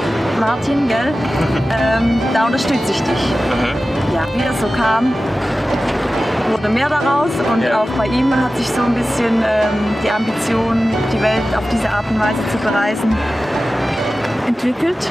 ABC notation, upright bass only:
X:1
M:3/4
L:1/8
Q:1/4=138
K:G
V:1 name="Upright bass" clef=bass
A,,,6 | C,,6 | D,,2 B,,,2 A,,,2 | G,,,6 |
G,,,6 | E,,,6 | C,,2 B,,,2 C,,2 | D,,6 |
A,,,2 C,,2 B,,,2 | A,,,6 | D,,2 B,,,2 A,,,2 |]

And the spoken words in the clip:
Martin, gell, ähm, da unterstütze ich dich. Ja, wie das so kam, wurde mehr daraus und Ja. auch bei ihm hat sich so ein bisschen ähm, die Ambition, die Welt auf diese Art und Weise zu bereisen, entwickelt.